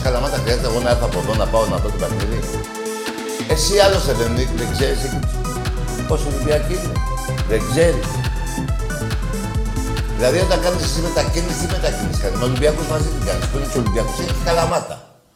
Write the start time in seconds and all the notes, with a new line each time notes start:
0.05 C3 C4 E4 G4 G5, kick, closed hi-hat
0.16 C2 C5, closed hi-hat
0.27 G5, open hi-hat
0.37 C2 C3 C5, closed hi-hat
0.48 C5, kick, clap, closed hi-hat
0.59 C2 E5, closed hi-hat, mid tom
0.70 B2 C5, open hi-hat
0.80 C2 C4 G5, closed hi-hat
0.91 C3 C5, kick, closed hi-hat
1.02 G1 C3 C5, closed hi-hat
1.13 G2 A5, clap, open hi-hat, mid tom
1.23 C2 B2, closed hi-hat
1.34 C3, kick, clap, closed hi-hat
1.45 C2 E3, closed hi-hat
1.56 open hi-hat
1.67 C2 C4, closed hi-hat, mid tom
1.77 A3 E5, kick, closed hi-hat
1.88 A1 A4, closed hi-hat
1.99 D5, open hi-hat, mid tom
2.10 A1 A3 A4, closed hi-hat
2.21 A4, kick, clap, closed hi-hat
2.31 A1 C5, closed hi-hat, mid tom
2.42 G3 A4, open hi-hat
2.53 A1 A4, closed hi-hat
2.64 A3 A4, closed hi-hat, reverse cymbal
2.75 A3 A4, closed hi-hat
2.85 A3 A4, open hi-hat
2.96 A4, open hi-hat
3.07 E4, snare, clap, closed hi-hat
3.18 C4, snare, closed hi-hat
3.29 open hi-hat
3.40 A2, snare
3.50 E3 B3 D4 G4 E5 B5, kick, closed hi-hat
3.61 E1 E4, closed hi-hat
3.72 D5, open hi-hat
3.83 E1 E3 E4, closed hi-hat
3.93 E4, kick, clap, closed hi-hat
4.04 E1 C5, closed hi-hat, mid tom
4.15 D3 E4 B5, open hi-hat
4.26 E1 E4 E5, closed hi-hat
4.36 E3 E4, kick, closed hi-hat
4.47 D1 E3 E4, closed hi-hat
4.58 B2 F#5, clap, open hi-hat, mid tom
4.69 E1 D3, closed hi-hat
4.80 E3, kick, clap, closed hi-hat
4.90 E1 G3, closed hi-hat
5.01 open hi-hat
5.12 E1 E4, closed hi-hat, mid tom
5.23 B3 D#4 F#4 D#5, kick, closed hi-hat
5.34 B1 F#4, closed hi-hat
5.44 B4 D#6, open hi-hat, mid tom
5.55 B1 B2 F#4, closed hi-hat
5.66 F#4, kick, clap, closed hi-hat
5.77 B1 B4, closed hi-hat, mid tom
5.88 A2 F#4, open hi-hat
5.98 B1 B3 D#5, closed hi-hat
6.09 B2 F#4, kick, closed hi-hat
6.20 A1 B2 F#4, closed hi-hat
6.31 F#2 D#5, kick, open hi-hat
6.42 B1 A2, closed hi-hat
6.52 B2, kick, clap, closed hi-hat
6.63 B1 D#3, closed hi-hat
6.74 open hi-hat
6.85 B1 B3, closed hi-hat
6.96 C3 C4 E4 G4 G5 C6, kick, closed hi-hat
7.06 C2 C5, closed hi-hat
7.17 G5, open hi-hat
7.28 C2 C3 C5, closed hi-hat
7.39 C5, kick, clap, closed hi-hat
7.50 C2 E5, closed hi-hat, mid tom
7.60 B2 C5 D6, open hi-hat
7.71 C2 C4 G5, closed hi-hat
7.82 C3 C5, kick, closed hi-hat
7.93 G1 C3 C5, closed hi-hat
8.03 G2 A5, clap, open hi-hat, mid tom
8.14 C2 B2, closed hi-hat
8.25 C3, kick, clap, closed hi-hat
8.36 C2 E3, closed hi-hat
8.47 open hi-hat
8.58 C2 C4, closed hi-hat, mid tom
8.68 A3 E5, kick, closed hi-hat
8.79 A1 A4, closed hi-hat
8.90 D5 F#6, open hi-hat, mid tom
9.01 A1 A3 A4, closed hi-hat
9.11 A4, kick, clap, closed hi-hat
9.22 A1 C5, closed hi-hat, mid tom
9.33 G3 A4, open hi-hat
9.44 A1 A4, closed hi-hat
9.55 A3 A4, kick, closed hi-hat
9.65 G1 A3 A4, closed hi-hat
9.76 C4 A4, kick, open hi-hat
9.87 A1 E4, closed hi-hat
9.98 A3, kick, clap, closed hi-hat
10.09 A1 A3, closed hi-hat
10.19 open hi-hat
10.30 A2 A4, closed hi-hat
10.41 E3 B3 D4 G4 E5 B5, kick, closed hi-hat
10.52 E1 E4, closed hi-hat
10.63 D5, open hi-hat
10.73 E1 E3 E4, closed hi-hat
10.84 E4, kick, clap, closed hi-hat
10.95 E1 C5, closed hi-hat, mid tom
11.06 D3 E4 B5, open hi-hat
11.16 E1 E4 E5, closed hi-hat
11.27 E3 E4, kick, closed hi-hat
11.38 D1 E3 E4, closed hi-hat
11.49 B2 F#5, clap, open hi-hat, mid tom
11.60 E1 D3, closed hi-hat
11.70 E3, kick, clap, closed hi-hat
11.81 E1 G3, closed hi-hat
11.92 open hi-hat
12.03 E1 E4, closed hi-hat, mid tom
12.14 D#4 F#4 D#5, kick, closed hi-hat
12.24 B1 F#4, closed hi-hat
12.35 B4 D#6, open hi-hat, mid tom
12.46 B1 B2 F#4, closed hi-hat
12.57 F#4, kick, clap, closed hi-hat
12.67 B1 B4, closed hi-hat, mid tom
12.78 A2 F#4, open hi-hat
12.89 B1 B3 D#5, closed hi-hat
13.00 B2 F#4, kick, closed hi-hat
13.11 A1 B2 F#4, closed hi-hat
13.21 F#2 D#5, kick, open hi-hat
13.32 B1 A2, closed hi-hat
13.43 B2, kick, clap, closed hi-hat
13.54 B1 D#3, closed hi-hat
13.65 open hi-hat
13.75 B1 B3, closed hi-hat
13.86 C3 C4 E4 G4 G5 C6, kick, closed hi-hat
13.97 C2 C5, closed hi-hat
14.08 G5, open hi-hat
14.18 C2 C3 C5, closed hi-hat
14.29 C5, kick, clap, closed hi-hat
14.40 C2 E5, closed hi-hat, mid tom
14.51 B2 C5 A5, open hi-hat
14.61 C2 C4 G5, closed hi-hat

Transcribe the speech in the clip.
Καλαμάτα, χρειάζεται εγώ να έρθω από εδώ να πάω να δω το παιχνίδι. Εσύ άλλωστε δεν, δεν ξέρεις εκεί τι- που- που- πόσοι Ολυμπιακοί είναι. Δεν ξέρεις. Δηλαδή όταν κάνεις εσύ μετακίνηση, τι μετακίνηση κάνεις; Με Ολυμπιακούς μαζί την κάνεις. Που είναι και Ολυμπιακό, είναι και Καλαμάτα.